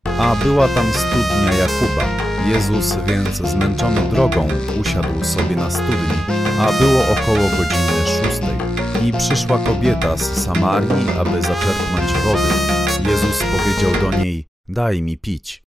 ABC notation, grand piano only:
X:1
M:4/4
L:1/8
Q:1/4=169
K:Fm
V:1 name="Grand piano"
[F,Ff] [A,Ac]2 [F,Ff]2 [F,Ff]2 [F,Ff]- | [F,Ff] [A,AB]2 [F,Ff] [A,AB] [A,AB]2 [F,Ff] | [F,Ff] [=B,=B=d]2 [F,Ff]2 [F,Ff]2 [=E,=E=e]- | [=E,=E=e] [G,Gc]2 [E,Ee] [G,Gc] [G,Gc]2 [F,Ff] |
[F,Ff] [A,Ac]2 [F,Ff]2 [F,Ff]2 [F,Ff]- | [F,Ff] [A,Ac]2 [F,Ff] [A,Ac] [A,Ad]2 [F,Ff] | [F,Ff] [B,Bd]2 [F,Ff]2 [F,Ff]2 [=E,=E=e]- | [=E,=E=e] [G,GB]2 [E,Ee] [G,GB] [G,GB]2 [F,Ff] |
[F,Ff] [A,Ac]2 [F,Ff]2 [F,Ff]2 [F,Ff]- | [F,Ff] [A,AB]2 [F,Ff] [A,AB] [A,AB]2 [F,Ff] |]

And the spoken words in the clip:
a była tam studnia Jakuba. Jezus więc zmęczony drogą usiadł sobie na studni, a było około godziny szóstej. I przyszła kobieta z Samarii, aby zaczerpnąć wody. Jezus powiedział do niej, daj mi pić.